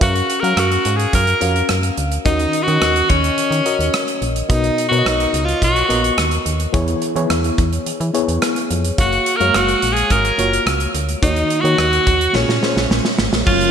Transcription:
0.00 F#2 C#4 F#4 A#4 F5, kick, closed hi-hat
0.16 closed hi-hat
0.30 closed hi-hat
0.41 F#3 C#4 F#4 A#4 F5, closed hi-hat
0.57 F#2 F#4, cross-stick, closed hi-hat
0.72 closed hi-hat
0.85 G#2, closed hi-hat
0.97 G#4, closed hi-hat
1.13 F#2 A#4, kick, closed hi-hat
1.27 closed hi-hat
1.41 F2 C#4 F#4 A#4 F5, closed hi-hat
1.56 closed hi-hat
1.69 F#2, cross-stick, closed hi-hat
1.83 closed hi-hat
1.97 D2, closed hi-hat
2.12 closed hi-hat
2.25 D#2 D#3 C#4 D#4 F#4 A#4 D#5, kick, closed hi-hat
2.39 closed hi-hat
2.53 closed hi-hat
2.63 C#4 F#4
2.67 D#3 F#4 A#4 D#5, closed hi-hat
2.82 D#2, cross-stick, closed hi-hat
2.96 closed hi-hat
3.09 D#2 C#4, kick, closed hi-hat
3.24 closed hi-hat
3.38 D#3, closed hi-hat
3.51 D#3, closed hi-hat
3.65 C#4 F#4 A#4 D#5, closed hi-hat
3.79 D#2, closed hi-hat
3.94 cross-stick, closed hi-hat
4.08 closed hi-hat
4.22 A#1, closed hi-hat
4.36 closed hi-hat
4.49 B1 B2 B3 D#4 F#4 A#4 D#5, kick, closed hi-hat
4.64 closed hi-hat
4.78 closed hi-hat
4.89 B2 B3 F#4 A#4 C#5, closed hi-hat
4.99 D#5
5.06 B1 D#4, cross-stick, closed hi-hat
5.20 closed hi-hat
5.33 C#2, closed hi-hat
5.45 F4, closed hi-hat
5.62 B1 F#4, kick, closed hi-hat
5.76 closed hi-hat
5.89 A#1 B3 F#4 A#4 D#5, closed hi-hat
6.04 closed hi-hat
6.18 D#2, cross-stick, closed hi-hat
6.31 closed hi-hat
6.46 D#2, closed hi-hat
6.60 closed hi-hat
6.73 E2 E3 B3 E4 G#4 C#5, kick, closed hi-hat
6.88 closed hi-hat
7.02 closed hi-hat
7.15 E3 B3 E4 G#4 C#5, closed hi-hat
7.30 E2, cross-stick, closed hi-hat
7.44 closed hi-hat
7.58 E2, kick, closed hi-hat
7.73 closed hi-hat
7.86 E3, closed hi-hat
8.00 E3, closed hi-hat
8.13 B3 E4 G#4 C#5, closed hi-hat
8.28 E2, closed hi-hat
8.42 cross-stick, closed hi-hat
8.56 closed hi-hat
8.71 F2, closed hi-hat
8.84 closed hi-hat
8.98 F#1 A#3 F#4 C#5 F5, kick, closed hi-hat
9.13 closed hi-hat
9.26 closed hi-hat
9.37 F#2 G#3 F#4 A#4 F5, closed hi-hat
9.41 C#5
9.47 A#3
9.54 F#1 F#4, cross-stick, closed hi-hat
9.68 closed hi-hat
9.82 A#1, closed hi-hat
9.93 G#4, closed hi-hat
10.10 G#1 A#4, kick, closed hi-hat
10.25 closed hi-hat
10.38 F#1 A#3 F4 F#4 C#5, closed hi-hat
10.53 closed hi-hat
10.66 C#2, cross-stick, closed hi-hat
10.80 closed hi-hat
10.94 D2, closed hi-hat
11.09 closed hi-hat
11.22 D#2 D#3 A#3 D#4 F#4 C#5, kick, closed hi-hat
11.36 closed hi-hat
11.50 closed hi-hat
11.61 D#3 A#3 D#4 F#4 C#5
11.65 closed hi-hat
11.78 D#2, cross-stick, closed hi-hat
11.93 closed hi-hat
12.07 D#2, kick, closed hi-hat
12.21 closed hi-hat
12.34 A#1 A#2 A#3 C#4 F4 G#4 C#5, snare
12.48 A#2, snare
12.62 A#3 F4 G#4 C5, snare
12.69 C#5
12.76 A#1, snare
12.90 A#1, snare
13.05 snare
13.18 G#1, snare
13.33 A#1, snare
13.46 F#1 F#3 A#3 C#4 F4 A#4 C#5, kick, crash
13.61 closed hi-hat

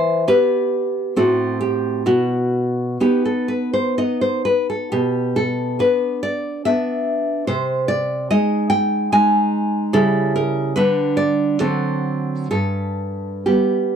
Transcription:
Already playing: E3 C5
0.28 B3 G4 B4
1.16 A2 C4 F#4 A4
1.61 G4
2.06 B2 F#4
3.00 B3 D#4 G4
3.25 A4
3.48 B4
3.73 C5
3.98 B3 D#4 D#5
4.21 C5
4.45 B4
4.70 A4
4.92 B2 G4
5.36 A4
5.79 B3 D4 B4
6.23 D5
6.65 B3 D4 E5
7.47 C3 C5
7.88 D5
8.31 G#3 D#4 D#5
8.70 G5
9.12 G#3 D#4 G#5
9.93 C#3 G3 E4 A4
10.36 A#4
10.76 D3 G3 D4 B4
11.17 D5
11.60 D3 F#3 C4 A4
12.51 G2 A4
13.46 G3 B3 G4

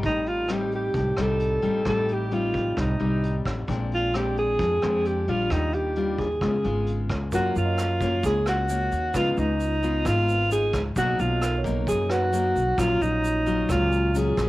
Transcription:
Already playing: G3 C4 D#4
0.03 A1 A2 D#4, kick, closed hi-hat
0.26 F4, closed hi-hat
0.48 G3 C4 D#4 G4, cross-stick, closed hi-hat
0.72 G4, closed hi-hat
0.94 C2 A2, kick, closed hi-hat
1.17 C2 G3 C4 D#4, cross-stick, closed hi-hat
1.21 A4
1.40 closed hi-hat
1.62 A1 G3 C4 D#4, closed hi-hat
1.85 A1 A2 G3 C4 D#4 A4, kick, cross-stick, closed hi-hat
2.08 closed hi-hat
2.13 G4
2.31 G3 C4 D#4 F4, closed hi-hat
2.54 kick, closed hi-hat
2.77 C2 A2 D#4, kick, cross-stick, closed hi-hat
3.00 C2 G3 C4 D#4, closed hi-hat
3.23 closed hi-hat
3.45 A1, kick, cross-stick, closed hi-hat
3.67 A#1 A#2 G#3 C4 D4, kick, closed hi-hat
3.91 F4, closed hi-hat
4.14 G#3 C4 D4 G4, cross-stick, closed hi-hat
4.37 G#4, closed hi-hat
4.59 F2 F3, kick, closed hi-hat
4.82 F2 G#3 C4 D4, cross-stick, closed hi-hat
5.05 G4, closed hi-hat
5.28 A#1 G3 D4 F4, closed hi-hat
5.50 D#2 D#3 D#4, kick, cross-stick, closed hi-hat
5.73 G4, closed hi-hat
5.96 G3 D4 F4, closed hi-hat
6.19 G#4, kick, closed hi-hat
6.41 C#2 C#3 G#3 B3 F4, kick, cross-stick, closed hi-hat
6.64 G#1 G#3 B3 F4, closed hi-hat
6.86 closed hi-hat
7.10 C#2, kick, cross-stick, closed hi-hat
7.32 F#2 F#3 A#3 C#4 F4 F#4 A#4, kick, closed hi-hat, shaker
7.50 C#5
7.55 F#2 F4, closed hi-hat, shaker
7.65 D#5
7.78 cross-stick, closed hi-hat, shaker
8.00 A#3 C#4 F4, kick, closed hi-hat, shaker
8.23 C#2 C#3 G#4, kick, closed hi-hat, shaker
8.46 F#4, cross-stick, closed hi-hat, shaker
8.69 A#3 C#4, closed hi-hat, shaker
8.91 D#2, closed hi-hat, shaker
9.14 C#2 C#3 B3 D#4 F4 B4, kick, cross-stick, closed hi-hat, shaker
9.31 F4
9.37 C#2 D#4, closed hi-hat, shaker
9.59 closed hi-hat, shaker
9.82 B3 D#4 F4, closed hi-hat, shaker
10.05 G#1 G#2 F4, kick, cross-stick, closed hi-hat, shaker
10.28 closed hi-hat, shaker
10.51 B3 D#4 F4 G#4, closed hi-hat, shaker
10.73 C#2, kick, cross-stick, closed hi-hat, shaker
10.96 B1 B2 F#3 A#3 D#4 F#4, kick, closed hi-hat, shaker
11.19 B1 F4, closed hi-hat, shaker
11.42 A#4, cross-stick, closed hi-hat, shaker
11.58 C#5
11.64 F#3 A#3 D#4, kick, closed hi-hat, shaker
11.87 F#2 G#4, kick, closed hi-hat, shaker
12.10 F#4 B4, cross-stick, closed hi-hat, shaker
12.33 F#3 A#3 D#4, closed hi-hat, shaker
12.55 B1, closed hi-hat, shaker
12.78 A#1 A#2 F#3 C#4 F4, kick, cross-stick, closed hi-hat, shaker
13.01 A#1 D#4, closed hi-hat, shaker
13.24 closed hi-hat, shaker
13.46 F#3 C#4 F4, closed hi-hat, shaker
13.69 C#2 A#2 F4, kick, cross-stick, closed hi-hat, shaker
13.92 closed hi-hat, shaker
14.15 F#3 C#4 F4 G#4, closed hi-hat, shaker
14.37 A#1, kick, cross-stick, closed hi-hat, shaker

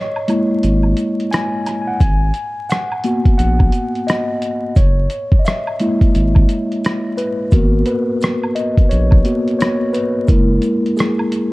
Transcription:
Already playing: C#5 D#5
0.16 high woodblock
0.28 G#3 A#3 E4, closed hi-hat, high woodblock, maracas
0.63 G#1, closed hi-hat, maracas
0.83 high woodblock
0.97 closed hi-hat, maracas
1.20 closed hi-hat
1.31 G#5, cross-stick, closed hi-hat, maracas
1.66 cross-stick, closed hi-hat, high woodblock, maracas
1.82 G#5
1.87 F#5
2.00 G#1 G#5, kick, closed hi-hat, maracas
2.34 closed hi-hat, maracas
2.70 F#5, cross-stick, closed hi-hat, maracas
2.92 high woodblock
3.04 A#3 B3 F#4, closed hi-hat, maracas
3.25 kick, closed hi-hat
3.38 A#1 F#5, closed hi-hat, maracas
3.59 kick, high woodblock
3.72 closed hi-hat, maracas
3.95 closed hi-hat
4.07 D#5, cross-stick, closed hi-hat, maracas
4.42 closed hi-hat, maracas
4.76 F#1 C#5, kick, closed hi-hat, maracas
5.10 closed hi-hat, maracas
5.32 kick
5.39 D#5
5.45 E5, cross-stick, closed hi-hat, maracas
5.67 high woodblock
5.80 G#3 A#3 E4, closed hi-hat, maracas
6.01 kick, closed hi-hat
6.15 G#1, closed hi-hat, maracas
6.35 kick, high woodblock
6.49 closed hi-hat, maracas
6.72 closed hi-hat
6.84 cross-stick, closed hi-hat, maracas
7.17 B4, closed hi-hat, maracas
7.51 G#1 A#3 B3 F#4 A#4, kick, closed hi-hat, maracas
7.86 B4, closed hi-hat, maracas
8.21 cross-stick, closed hi-hat, maracas
8.43 high woodblock
8.55 D#5, closed hi-hat, maracas
8.77 kick, closed hi-hat
8.89 A#1 C#5, closed hi-hat, maracas
9.11 kick, high woodblock
9.25 A#3 B3 F#4, closed hi-hat, maracas
9.48 closed hi-hat
9.59 C#5, cross-stick, closed hi-hat, maracas
9.93 B4, closed hi-hat, maracas
10.27 F#1 G#3 A#3 E4 A#4, kick, closed hi-hat, maracas
10.62 closed hi-hat, maracas
10.86 closed hi-hat
10.97 G#4, cross-stick, closed hi-hat, maracas
11.19 high woodblock
11.32 closed hi-hat, maracas

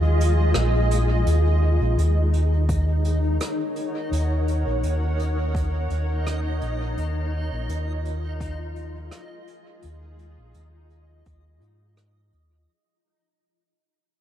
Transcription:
Already playing: D#2 F4 G#4 D#5
0.21 closed hi-hat
0.54 A#1, cross-stick
0.91 closed hi-hat
1.26 D#2 D#4 D#5, closed hi-hat
1.81 A#1
1.97 D#2, closed hi-hat
2.18 A#4
2.26 C#5
2.33 closed hi-hat
2.69 kick, closed hi-hat
3.05 closed hi-hat
3.33 F#5
3.40 cross-stick, closed hi-hat
3.76 closed hi-hat
4.12 D#2, closed hi-hat
4.48 closed hi-hat
4.66 A#1
4.83 D#2, closed hi-hat
5.19 closed hi-hat
5.55 kick, closed hi-hat
5.90 D#2, closed hi-hat
6.27 cross-stick, closed hi-hat
6.62 A#1, closed hi-hat
6.97 D#2 F4, closed hi-hat
7.52 A#1
7.69 D#2, closed hi-hat
8.02 G#4, closed hi-hat
8.40 kick, closed hi-hat
8.76 closed hi-hat
9.11 cross-stick, closed hi-hat
9.21 D#5
9.47 closed hi-hat
9.82 D#2, closed hi-hat
10.19 closed hi-hat
10.38 A#1
10.54 D#2, closed hi-hat
10.90 closed hi-hat
11.26 D#2, kick, closed hi-hat
11.61 G#2, closed hi-hat
11.97 cross-stick, closed hi-hat
12.33 D#2, closed hi-hat

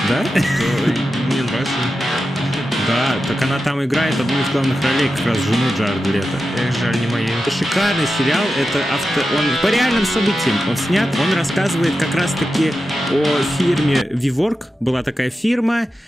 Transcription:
0.07 F#1 F#2 C#3, kick
0.25 F#1 F#2 C#3, kick
0.42 F#1 F#2 C#3, kick
0.60 F#1 F#2 C#3, kick, open hi-hat
0.78 F#1 F#2 C#3, kick
0.96 F#1 F#2 C#3, kick
1.13 F#1 F#2 C#3, kick
1.29 F#1 F#2 C#3, snare, open hi-hat
1.48 F#1 F#2 C#3, kick
1.65 F#1 F#2 C#3, kick
1.83 F#1 F#2 C#3, kick
2.00 E1 E2 B2, kick, open hi-hat
2.18 F#1 F#2 C#3, kick
2.36 F#1 F#2 C#3, kick
2.52 F#1 F#2 C#3, kick
2.71 G#1 G#2 D#3 G#3, snare, open hi-hat
3.06 F#1 F#2 C#3, kick
3.24 F#1 F#2 C#3, kick
3.41 F#1 F#2 C#3, kick, open hi-hat
3.59 muted fingered electric bass stroke, muted distorted electric guitar stroke
3.94 F#1 F#2 C#3, kick
4.10 F#1 F#2 C#3, snare, open hi-hat
4.29 F#1 F#2 C#3, kick
4.46 F#1 F#2 C#3, kick
4.64 F#1 F#2 C#3, kick
4.82 F#1 F#2 C#3, kick, open hi-hat
4.99 F#1 F#2 C#3, kick
5.17 F#1 F#2 C#3, kick
5.35 F#1 F#2 C#3, kick
5.52 A1 A2 E3, snare, open hi-hat
5.70 F#1 F#2 C#3, kick
5.87 F#1 F#2 C#3, kick
6.05 F#1 F#2 C#3, kick
6.22 F#1 F#2 C#3, kick, open hi-hat
6.40 F#1 F#2 C#3, kick
6.57 F#1 F#2 C#3, kick
6.74 F#1 F#2 C#3, kick
6.93 F#1 F#2 C#3, snare, open hi-hat
7.10 F#1 F#2 C#3, kick
7.27 F#1 F#2 C#3, kick
7.45 F#1 F#2 C#3, kick
7.63 A1 A2 E3 A3, kick, open hi-hat
8.33 B1 B2 F#3 B3, snare, open hi-hat
8.68 F#1 F#2 C#3 F#3, kick
9.03 A1 A2 E3, kick, open hi-hat
9.20 C#2 C#3 G#3, kick
9.38 E2 E3 B3 E4, kick
9.73 G#1 G#2 D#3, snare, open hi-hat
9.90 F#2 F#3 C#4 F#4, kick
10.26 E2 E3 B3, kick
10.43 F#1 F#2 C#3, kick, open hi-hat
10.61 F#1 F#2 C#3, kick
10.78 F#1 F#2 C#3, kick
10.96 F#1 F#2 C#3, kick
11.13 A1 A2 E3, snare, open hi-hat
11.31 F#1 F#2 C#3, kick
11.49 F#1 F#2 C#3, kick
11.66 F#1 F#2 C#3, kick
11.84 F#1 F#2 C#3, kick, open hi-hat
12.02 F#1 F#2 C#3, kick
12.19 F#1 F#2 C#3, kick
12.37 F#1 F#2 C#3, kick
12.55 F#1 F#2 C#3, snare, open hi-hat
12.72 F#1 F#2 C#3, kick
12.89 F#1 F#2 C#3, kick
13.06 F#1 F#2 C#3, kick
13.24 E1 E2 B2, kick, open hi-hat
13.42 F#1 F#2 C#3, kick
13.60 F#1 F#2 C#3, kick
13.76 F#1 F#2 C#3, kick
13.95 G#1 G#2 D#3 G#3, snare, open hi-hat

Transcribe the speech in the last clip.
Да? То, мне нравится Энн Хэтэуэй. Да, так она там играет одну из главных ролей, как раз жену Джарда Лето. Эх, жаль, не моей. Шикарный сериал, это авто... он по реальным событиям он снят, он рассказывает как раз-таки о фирме Vivork, была такая фирма,